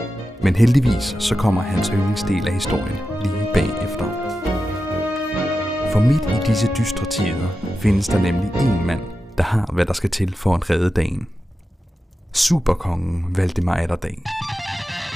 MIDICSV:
0, 0, Header, 1, 12, 480
1, 0, Start_track
1, 0, Key_signature, -5, "minor"
1, 0, Tempo, 900901
1, 451, Time_signature, 4, 2, 24, 8
1, 2851, Tempo, 910470
1, 7252, End_track
2, 0, Start_track
2, 0, Title_t, "Violin section"
2, 0, Program_c, 0, 48
2, 0, Note_on_c, 0, 77, 78
2, 92, Note_off_c, 0, 77, 0
2, 98, Note_on_c, 0, 75, 61
2, 141, Note_off_c, 0, 75, 0
2, 220, Note_on_c, 0, 77, 63
2, 263, Note_off_c, 0, 77, 0
2, 345, Note_on_c, 0, 73, 66
2, 388, Note_off_c, 0, 73, 0
2, 458, Note_on_c, 0, 77, 73
2, 566, Note_off_c, 0, 77, 0
2, 581, Note_on_c, 0, 75, 53
2, 623, Note_off_c, 0, 75, 0
2, 697, Note_on_c, 0, 77, 48
2, 740, Note_off_c, 0, 77, 0
2, 941, Note_on_c, 0, 77, 89
2, 1048, Note_off_c, 0, 77, 0
2, 1064, Note_on_c, 0, 75, 56
2, 1107, Note_off_c, 0, 75, 0
2, 1184, Note_on_c, 0, 77, 59
2, 1227, Note_off_c, 0, 77, 0
2, 1302, Note_on_c, 0, 72, 66
2, 1344, Note_off_c, 0, 72, 0
2, 1421, Note_on_c, 0, 77, 83
2, 1527, Note_off_c, 0, 77, 0
2, 1547, Note_on_c, 0, 75, 71
2, 1590, Note_off_c, 0, 75, 0
2, 1777, Note_on_c, 0, 72, 73
2, 1819, Note_off_c, 0, 72, 0
2, 1893, Note_on_c, 0, 77, 92
2, 2004, Note_off_c, 0, 77, 0
2, 2012, Note_on_c, 0, 75, 69
2, 2054, Note_off_c, 0, 75, 0
2, 2129, Note_on_c, 0, 77, 73
2, 2172, Note_off_c, 0, 77, 0
2, 2256, Note_on_c, 0, 72, 67
2, 2298, Note_off_c, 0, 72, 0
2, 2366, Note_on_c, 0, 78, 86
2, 2480, Note_off_c, 0, 78, 0
2, 2501, Note_on_c, 0, 77, 69
2, 2544, Note_off_c, 0, 77, 0
2, 2612, Note_on_c, 0, 78, 66
2, 2655, Note_off_c, 0, 78, 0
2, 2858, Note_on_c, 0, 78, 95
2, 2967, Note_off_c, 0, 78, 0
2, 2983, Note_on_c, 0, 77, 68
2, 3025, Note_off_c, 0, 77, 0
2, 3101, Note_on_c, 0, 78, 77
2, 3144, Note_off_c, 0, 78, 0
2, 3220, Note_on_c, 0, 73, 65
2, 3262, Note_off_c, 0, 73, 0
2, 3338, Note_on_c, 0, 78, 92
2, 3447, Note_off_c, 0, 78, 0
2, 3464, Note_on_c, 0, 77, 70
2, 3507, Note_off_c, 0, 77, 0
2, 3690, Note_on_c, 0, 73, 69
2, 3732, Note_off_c, 0, 73, 0
2, 3814, Note_on_c, 0, 78, 94
2, 3927, Note_off_c, 0, 78, 0
2, 3928, Note_on_c, 0, 77, 65
2, 3970, Note_off_c, 0, 77, 0
2, 4057, Note_on_c, 0, 78, 65
2, 4099, Note_off_c, 0, 78, 0
2, 4172, Note_on_c, 0, 73, 64
2, 4214, Note_off_c, 0, 73, 0
2, 4294, Note_on_c, 0, 77, 77
2, 4429, Note_off_c, 0, 77, 0
2, 4538, Note_on_c, 0, 77, 78
2, 4805, Note_off_c, 0, 77, 0
2, 7252, End_track
3, 0, Start_track
3, 0, Title_t, "Violin section"
3, 0, Program_c, 1, 48
3, 0, Note_on_c, 1, 73, 76
3, 210, Note_off_c, 1, 73, 0
3, 455, Note_on_c, 1, 68, 95
3, 1391, Note_off_c, 1, 68, 0
3, 1410, Note_on_c, 1, 72, 93
3, 1650, Note_off_c, 1, 72, 0
3, 1655, Note_on_c, 1, 75, 97
3, 2134, Note_off_c, 1, 75, 0
3, 2138, Note_on_c, 1, 77, 91
3, 2375, Note_off_c, 1, 77, 0
3, 2376, Note_on_c, 1, 75, 120
3, 3315, Note_off_c, 1, 75, 0
3, 3331, Note_on_c, 1, 73, 101
3, 4057, Note_off_c, 1, 73, 0
3, 4297, Note_on_c, 1, 82, 83
3, 4431, Note_off_c, 1, 82, 0
3, 4538, Note_on_c, 1, 82, 86
3, 4804, Note_off_c, 1, 82, 0
3, 7252, End_track
4, 0, Start_track
4, 0, Title_t, "Trumpet"
4, 0, Program_c, 2, 56
4, 0, Note_on_c, 2, 73, 74
4, 213, Note_off_c, 2, 73, 0
4, 449, Note_on_c, 2, 68, 90
4, 1412, Note_on_c, 2, 72, 87
4, 1420, Note_off_c, 2, 68, 0
4, 1650, Note_on_c, 2, 75, 92
4, 1658, Note_off_c, 2, 72, 0
4, 2136, Note_on_c, 2, 77, 93
4, 2144, Note_off_c, 2, 75, 0
4, 2374, Note_on_c, 2, 75, 125
4, 2382, Note_off_c, 2, 77, 0
4, 3326, Note_off_c, 2, 75, 0
4, 3329, Note_on_c, 2, 73, 100
4, 4042, Note_off_c, 2, 73, 0
4, 4296, Note_on_c, 2, 70, 88
4, 4396, Note_off_c, 2, 70, 0
4, 4536, Note_on_c, 2, 70, 83
4, 4761, Note_off_c, 2, 70, 0
4, 7252, End_track
5, 0, Start_track
5, 0, Title_t, "Viola section"
5, 0, Program_c, 3, 48
5, 0, Note_on_c, 3, 70, 74
5, 0, Note_on_c, 3, 73, 68
5, 83, Note_off_c, 3, 73, 0
5, 84, Note_off_c, 3, 70, 0
5, 93, Note_on_c, 3, 72, 62
5, 94, Note_on_c, 3, 70, 61
5, 136, Note_off_c, 3, 70, 0
5, 136, Note_off_c, 3, 72, 0
5, 216, Note_on_c, 3, 73, 56
5, 220, Note_on_c, 3, 70, 60
5, 259, Note_off_c, 3, 73, 0
5, 263, Note_off_c, 3, 70, 0
5, 335, Note_on_c, 3, 70, 58
5, 337, Note_off_c, 3, 70, 0
5, 337, Note_on_c, 3, 70, 55
5, 379, Note_off_c, 3, 70, 0
5, 452, Note_on_c, 3, 72, 71
5, 453, Note_off_c, 3, 72, 0
5, 453, Note_on_c, 3, 72, 78
5, 563, Note_off_c, 3, 72, 0
5, 572, Note_on_c, 3, 72, 56
5, 574, Note_on_c, 3, 70, 54
5, 614, Note_off_c, 3, 72, 0
5, 617, Note_off_c, 3, 70, 0
5, 696, Note_on_c, 3, 72, 52
5, 739, Note_off_c, 3, 72, 0
5, 929, Note_on_c, 3, 72, 85
5, 934, Note_off_c, 3, 72, 0
5, 934, Note_on_c, 3, 72, 80
5, 1044, Note_off_c, 3, 72, 0
5, 1052, Note_on_c, 3, 70, 69
5, 1053, Note_on_c, 3, 72, 61
5, 1095, Note_off_c, 3, 70, 0
5, 1096, Note_off_c, 3, 72, 0
5, 1168, Note_on_c, 3, 72, 60
5, 1169, Note_off_c, 3, 72, 0
5, 1169, Note_on_c, 3, 72, 56
5, 1212, Note_off_c, 3, 72, 0
5, 1292, Note_on_c, 3, 72, 68
5, 1294, Note_on_c, 3, 68, 58
5, 1334, Note_off_c, 3, 72, 0
5, 1337, Note_off_c, 3, 68, 0
5, 1408, Note_on_c, 3, 72, 100
5, 1410, Note_off_c, 3, 72, 0
5, 1410, Note_on_c, 3, 72, 98
5, 1522, Note_off_c, 3, 72, 0
5, 1528, Note_on_c, 3, 72, 64
5, 1529, Note_on_c, 3, 70, 68
5, 1570, Note_off_c, 3, 72, 0
5, 1571, Note_off_c, 3, 70, 0
5, 1767, Note_on_c, 3, 68, 68
5, 1769, Note_on_c, 3, 72, 64
5, 1809, Note_off_c, 3, 68, 0
5, 1812, Note_off_c, 3, 72, 0
5, 1884, Note_on_c, 3, 72, 77
5, 1999, Note_off_c, 3, 72, 0
5, 2004, Note_on_c, 3, 72, 72
5, 2006, Note_on_c, 3, 70, 69
5, 2047, Note_off_c, 3, 72, 0
5, 2049, Note_off_c, 3, 70, 0
5, 2127, Note_on_c, 3, 72, 68
5, 2128, Note_off_c, 3, 72, 0
5, 2128, Note_on_c, 3, 72, 79
5, 2171, Note_off_c, 3, 72, 0
5, 2242, Note_on_c, 3, 72, 71
5, 2244, Note_on_c, 3, 68, 72
5, 2285, Note_off_c, 3, 72, 0
5, 2287, Note_off_c, 3, 68, 0
5, 2364, Note_on_c, 3, 70, 105
5, 2364, Note_on_c, 3, 73, 91
5, 2479, Note_off_c, 3, 70, 0
5, 2479, Note_off_c, 3, 73, 0
5, 2489, Note_on_c, 3, 70, 63
5, 2489, Note_on_c, 3, 72, 68
5, 2531, Note_off_c, 3, 72, 0
5, 2532, Note_off_c, 3, 70, 0
5, 2608, Note_on_c, 3, 73, 67
5, 2611, Note_on_c, 3, 70, 69
5, 2651, Note_off_c, 3, 73, 0
5, 2653, Note_off_c, 3, 70, 0
5, 2845, Note_on_c, 3, 70, 99
5, 2846, Note_on_c, 3, 73, 95
5, 2960, Note_off_c, 3, 70, 0
5, 2961, Note_off_c, 3, 73, 0
5, 2964, Note_on_c, 3, 72, 65
5, 2967, Note_on_c, 3, 70, 63
5, 3006, Note_off_c, 3, 72, 0
5, 3009, Note_off_c, 3, 70, 0
5, 3089, Note_on_c, 3, 70, 63
5, 3090, Note_on_c, 3, 73, 67
5, 3131, Note_off_c, 3, 70, 0
5, 3132, Note_off_c, 3, 73, 0
5, 3209, Note_on_c, 3, 70, 73
5, 3210, Note_off_c, 3, 70, 0
5, 3210, Note_on_c, 3, 70, 70
5, 3252, Note_off_c, 3, 70, 0
5, 3329, Note_on_c, 3, 70, 95
5, 3332, Note_on_c, 3, 73, 101
5, 3440, Note_off_c, 3, 70, 0
5, 3444, Note_off_c, 3, 73, 0
5, 3447, Note_on_c, 3, 70, 65
5, 3450, Note_on_c, 3, 72, 66
5, 3489, Note_off_c, 3, 70, 0
5, 3492, Note_off_c, 3, 72, 0
5, 3689, Note_on_c, 3, 70, 67
5, 3691, Note_off_c, 3, 70, 0
5, 3691, Note_on_c, 3, 70, 65
5, 3733, Note_off_c, 3, 70, 0
5, 3814, Note_on_c, 3, 70, 77
5, 3815, Note_on_c, 3, 73, 73
5, 3927, Note_off_c, 3, 70, 0
5, 3928, Note_off_c, 3, 73, 0
5, 3940, Note_on_c, 3, 70, 66
5, 3940, Note_on_c, 3, 72, 62
5, 3982, Note_off_c, 3, 70, 0
5, 3982, Note_off_c, 3, 72, 0
5, 4057, Note_on_c, 3, 70, 65
5, 4059, Note_on_c, 3, 73, 57
5, 4099, Note_off_c, 3, 70, 0
5, 4101, Note_off_c, 3, 73, 0
5, 4180, Note_on_c, 3, 70, 56
5, 4222, Note_off_c, 3, 70, 0
5, 4297, Note_on_c, 3, 74, 80
5, 4299, Note_on_c, 3, 70, 83
5, 4431, Note_off_c, 3, 74, 0
5, 4432, Note_off_c, 3, 70, 0
5, 4533, Note_on_c, 3, 70, 77
5, 4533, Note_on_c, 3, 74, 73
5, 4802, Note_off_c, 3, 70, 0
5, 4802, Note_off_c, 3, 74, 0
5, 7252, End_track
6, 0, Start_track
6, 0, Title_t, "French horn section"
6, 0, Program_c, 4, 60
6, 0, Note_on_c, 4, 61, 82
6, 209, Note_off_c, 4, 61, 0
6, 440, Note_on_c, 4, 56, 102
6, 1383, Note_off_c, 4, 56, 0
6, 1408, Note_on_c, 4, 60, 102
6, 1646, Note_on_c, 4, 63, 112
6, 1649, Note_off_c, 4, 60, 0
6, 2119, Note_off_c, 4, 63, 0
6, 2122, Note_on_c, 4, 65, 97
6, 2359, Note_on_c, 4, 63, 127
6, 2366, Note_off_c, 4, 65, 0
6, 3307, Note_off_c, 4, 63, 0
6, 3321, Note_on_c, 4, 61, 113
6, 4052, Note_off_c, 4, 61, 0
6, 4291, Note_on_c, 4, 58, 96
6, 4519, Note_off_c, 4, 58, 0
6, 7252, End_track
7, 0, Start_track
7, 0, Title_t, "Cello section"
7, 0, Program_c, 5, 48
7, 93, Note_on_c, 5, 46, 55
7, 136, Note_off_c, 5, 46, 0
7, 213, Note_on_c, 5, 46, 56
7, 255, Note_off_c, 5, 46, 0
7, 330, Note_on_c, 5, 46, 55
7, 372, Note_off_c, 5, 46, 0
7, 455, Note_on_c, 5, 44, 82
7, 497, Note_off_c, 5, 44, 0
7, 575, Note_on_c, 5, 44, 59
7, 617, Note_off_c, 5, 44, 0
7, 696, Note_on_c, 5, 44, 57
7, 738, Note_off_c, 5, 44, 0
7, 935, Note_on_c, 5, 44, 95
7, 978, Note_off_c, 5, 44, 0
7, 1058, Note_on_c, 5, 44, 61
7, 1100, Note_off_c, 5, 44, 0
7, 1176, Note_on_c, 5, 44, 64
7, 1218, Note_off_c, 5, 44, 0
7, 1293, Note_on_c, 5, 44, 65
7, 1336, Note_off_c, 5, 44, 0
7, 1411, Note_on_c, 5, 44, 88
7, 1454, Note_off_c, 5, 44, 0
7, 1533, Note_on_c, 5, 44, 62
7, 1575, Note_off_c, 5, 44, 0
7, 1773, Note_on_c, 5, 44, 69
7, 1815, Note_off_c, 5, 44, 0
7, 1891, Note_on_c, 5, 44, 99
7, 1934, Note_off_c, 5, 44, 0
7, 2014, Note_on_c, 5, 44, 66
7, 2056, Note_off_c, 5, 44, 0
7, 2136, Note_on_c, 5, 44, 69
7, 2178, Note_off_c, 5, 44, 0
7, 2256, Note_on_c, 5, 44, 67
7, 2298, Note_off_c, 5, 44, 0
7, 2376, Note_on_c, 5, 42, 99
7, 2419, Note_off_c, 5, 42, 0
7, 2495, Note_on_c, 5, 42, 73
7, 2538, Note_off_c, 5, 42, 0
7, 2611, Note_on_c, 5, 42, 70
7, 2654, Note_off_c, 5, 42, 0
7, 2856, Note_on_c, 5, 42, 102
7, 2898, Note_off_c, 5, 42, 0
7, 2975, Note_on_c, 5, 42, 69
7, 3017, Note_off_c, 5, 42, 0
7, 3090, Note_on_c, 5, 42, 73
7, 3133, Note_off_c, 5, 42, 0
7, 3208, Note_on_c, 5, 42, 67
7, 3250, Note_off_c, 5, 42, 0
7, 3329, Note_on_c, 5, 42, 95
7, 3371, Note_off_c, 5, 42, 0
7, 3447, Note_on_c, 5, 42, 64
7, 3490, Note_off_c, 5, 42, 0
7, 3689, Note_on_c, 5, 42, 63
7, 3731, Note_off_c, 5, 42, 0
7, 3812, Note_on_c, 5, 42, 86
7, 3854, Note_off_c, 5, 42, 0
7, 3937, Note_on_c, 5, 42, 58
7, 3979, Note_off_c, 5, 42, 0
7, 4061, Note_on_c, 5, 42, 60
7, 4103, Note_off_c, 5, 42, 0
7, 4181, Note_on_c, 5, 42, 59
7, 4223, Note_off_c, 5, 42, 0
7, 4303, Note_on_c, 5, 46, 89
7, 4434, Note_off_c, 5, 46, 0
7, 4542, Note_on_c, 5, 46, 89
7, 4807, Note_off_c, 5, 46, 0
7, 7252, End_track
8, 0, Start_track
8, 0, Title_t, "Double bass section"
8, 0, Program_c, 6, 48
8, 212, Note_on_c, 6, 34, 58
8, 255, Note_off_c, 6, 34, 0
8, 447, Note_on_c, 6, 32, 76
8, 489, Note_off_c, 6, 32, 0
8, 689, Note_on_c, 6, 32, 63
8, 731, Note_off_c, 6, 32, 0
8, 931, Note_on_c, 6, 32, 86
8, 974, Note_off_c, 6, 32, 0
8, 1172, Note_on_c, 6, 32, 64
8, 1215, Note_off_c, 6, 32, 0
8, 1414, Note_on_c, 6, 32, 85
8, 1457, Note_off_c, 6, 32, 0
8, 1888, Note_on_c, 6, 32, 93
8, 1931, Note_off_c, 6, 32, 0
8, 2133, Note_on_c, 6, 32, 73
8, 2175, Note_off_c, 6, 32, 0
8, 2373, Note_on_c, 6, 30, 96
8, 2415, Note_off_c, 6, 30, 0
8, 2610, Note_on_c, 6, 30, 67
8, 2652, Note_off_c, 6, 30, 0
8, 2850, Note_on_c, 6, 30, 97
8, 2892, Note_off_c, 6, 30, 0
8, 3092, Note_on_c, 6, 30, 70
8, 3134, Note_off_c, 6, 30, 0
8, 3331, Note_on_c, 6, 30, 88
8, 3373, Note_off_c, 6, 30, 0
8, 3816, Note_on_c, 6, 30, 81
8, 3858, Note_off_c, 6, 30, 0
8, 4060, Note_on_c, 6, 30, 58
8, 4102, Note_off_c, 6, 30, 0
8, 4299, Note_on_c, 6, 34, 87
8, 4432, Note_off_c, 6, 34, 0
8, 4538, Note_on_c, 6, 34, 92
8, 4804, Note_off_c, 6, 34, 0
8, 7252, End_track
9, 0, Start_track
9, 0, Title_t, "Tuba"
9, 0, Program_c, 7, 58
9, 212, Note_on_c, 7, 34, 58
9, 260, Note_off_c, 7, 34, 0
9, 454, Note_on_c, 7, 32, 82
9, 502, Note_off_c, 7, 32, 0
9, 693, Note_on_c, 7, 32, 58
9, 740, Note_off_c, 7, 32, 0
9, 938, Note_on_c, 7, 32, 90
9, 985, Note_off_c, 7, 32, 0
9, 1178, Note_on_c, 7, 32, 60
9, 1224, Note_off_c, 7, 32, 0
9, 1417, Note_on_c, 7, 32, 92
9, 1463, Note_off_c, 7, 32, 0
9, 1894, Note_on_c, 7, 32, 102
9, 1942, Note_off_c, 7, 32, 0
9, 2136, Note_on_c, 7, 32, 69
9, 2183, Note_off_c, 7, 32, 0
9, 2380, Note_on_c, 7, 30, 96
9, 2426, Note_off_c, 7, 30, 0
9, 2620, Note_on_c, 7, 30, 72
9, 2667, Note_off_c, 7, 30, 0
9, 2864, Note_on_c, 7, 30, 98
9, 2910, Note_off_c, 7, 30, 0
9, 3101, Note_on_c, 7, 30, 65
9, 3147, Note_off_c, 7, 30, 0
9, 3332, Note_on_c, 7, 30, 95
9, 3380, Note_off_c, 7, 30, 0
9, 3817, Note_on_c, 7, 30, 93
9, 3865, Note_off_c, 7, 30, 0
9, 4060, Note_on_c, 7, 30, 60
9, 4108, Note_off_c, 7, 30, 0
9, 4300, Note_on_c, 7, 34, 85
9, 4399, Note_off_c, 7, 34, 0
9, 4533, Note_on_c, 7, 34, 87
9, 4760, Note_off_c, 7, 34, 0
9, 7252, End_track
10, 0, Start_track
10, 0, Title_t, "Cymbal swell"
10, 0, Program_c, 8, 119
10, 2373, Note_on_c, 8, 60, 74
10, 4299, Note_off_c, 8, 60, 0
10, 7252, End_track
11, 0, Start_track
11, 0, Title_t, "Sub drop"
11, 0, Program_c, 10, 103
11, 4299, Note_on_c, 10, 60, 71
11, 6212, Note_off_c, 10, 60, 0
11, 7252, End_track
12, 0, Start_track
12, 0, Title_t, "Taiko and cinematic ensemble drums"
12, 453, Note_on_c, 9, 41, 98
12, 506, Note_off_c, 9, 41, 0
12, 573, Note_on_c, 9, 45, 55
12, 627, Note_off_c, 9, 45, 0
12, 1411, Note_on_c, 9, 41, 81
12, 1464, Note_off_c, 9, 41, 0
12, 1652, Note_on_c, 9, 45, 58
12, 1706, Note_off_c, 9, 45, 0
12, 2373, Note_on_c, 9, 41, 98
12, 2426, Note_off_c, 9, 41, 0
12, 2496, Note_on_c, 9, 45, 56
12, 2549, Note_off_c, 9, 45, 0
12, 3333, Note_on_c, 9, 41, 80
12, 3386, Note_off_c, 9, 41, 0
12, 3574, Note_on_c, 9, 45, 65
12, 3626, Note_off_c, 9, 45, 0
12, 3813, Note_on_c, 9, 48, 86
12, 3866, Note_off_c, 9, 48, 0
12, 3932, Note_on_c, 9, 45, 91
12, 3985, Note_off_c, 9, 45, 0
12, 4054, Note_on_c, 9, 48, 96
12, 4106, Note_off_c, 9, 48, 0
12, 4175, Note_on_c, 9, 43, 100
12, 4228, Note_off_c, 9, 43, 0
12, 4294, Note_on_c, 9, 41, 91
12, 4347, Note_off_c, 9, 41, 0
12, 4536, Note_on_c, 9, 41, 101
12, 4588, Note_off_c, 9, 41, 0
12, 7252, End_track
0, 0, End_of_file